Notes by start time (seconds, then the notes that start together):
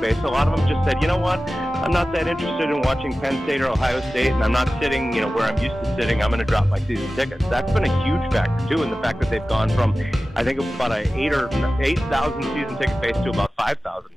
Already playing: E4
0.11 F4, kick, closed hi-hat
0.37 F1 F2 C3 D4, closed hi-hat
0.56 F1 F3 A3 C4 F4 A4 C5, closed hi-hat
0.83 F2 C3, closed hi-hat
1.02 A1 E4, kick, cross-stick, closed hi-hat
1.28 F2 C3 D4, closed hi-hat
1.47 F3 A3 C4 F4 A4 C5, closed hi-hat
1.74 F2 C3, cross-stick
1.92 E4, kick, closed hi-hat
2.19 F2 C3 F4, closed hi-hat
2.38 F3 A3 C4 D4 F4 A4 C5, closed hi-hat
2.66 A3 C4
2.83 C4, kick, cross-stick, closed hi-hat
3.05 C4
3.11 F2 C3 A3, muted clean electric guitar stroke, closed hi-hat
3.30 F3 A3 C4 F4 A4 C5, closed hi-hat
3.57 F2 C3, closed hi-hat
3.75 G3, kick, crash
4.03 C3, closed hi-hat
4.21 C2 E3 G3 C4 E4 G4 C5, closed hi-hat
4.48 C3
4.66 A#3, kick, cross-stick, closed hi-hat
4.94 C3, closed hi-hat
5.12 E3 G3 A3 C4 E4 G4 C5, cross-stick, closed hi-hat
5.39 C3 G3, muted clean electric guitar stroke, cross-stick, closed hi-hat
5.57 kick, closed hi-hat
5.84 A#1 C3, closed hi-hat
6.03 C2 E3 G3 C4 E4 G4 C5, closed hi-hat
6.31 C3, closed hi-hat
6.48 G1, kick, cross-stick, closed hi-hat
6.76 C3, closed hi-hat
6.95 E3 G3 C4 E4 G4 C5, open hi-hat
7.22 C3, closed hi-hat
7.40 G3, kick, closed hi-hat
7.67 F1 F2 C3, closed hi-hat
7.86 F1 F3 A3 C4 F4 A4 C5, closed hi-hat
8.13 F2 C3
8.31 A1 A#3, kick, cross-stick, closed hi-hat
8.58 F2 C3, closed hi-hat
8.77 F3 A3 C4 F4 A4 C5, closed hi-hat
9.04 F2 C3 G3, muted clean electric guitar stroke
9.22 kick, closed hi-hat
9.49 A1 F2 C3, closed hi-hat
9.68 G1 F3 A3 C4 F4 A4 C5, closed hi-hat
9.95 A3 C4, muted clean electric guitar stroke, closed hi-hat
10.13 kick, cross-stick, closed hi-hat
10.41 F2 C3, closed hi-hat
10.59 F3 A3 C4 F4 A4 C5, open hi-hat
10.86 F2 C3, muted clean electric guitar stroke
11.05 G3, kick, closed hi-hat
11.32 C3, closed hi-hat
11.51 C2 E3 G3 C4 E4 G4 C5, closed hi-hat
11.78 C3
11.96 A#3, kick, cross-stick, closed hi-hat
12.23 C3, closed hi-hat
12.42 E3 G3 A3 C4 E4 G4 C5, cross-stick, closed hi-hat
12.68 C3, muted clean electric guitar stroke, closed hi-hat
12.73 G3
12.87 kick, closed hi-hat
13.14 A#1 C3, closed hi-hat
13.33 C2 E3 G3 C4 E4 G4 C5, closed hi-hat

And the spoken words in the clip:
base. A lot of them just said, you know what, I'm not that interested in watching Penn State or Ohio State, and I'm not sitting, you know, where I'm used to sitting. I'm going to drop my season tickets. That's been a huge factor too, in the fact that they've gone from, I think, about a eight or eight thousand season ticket base to about five thousand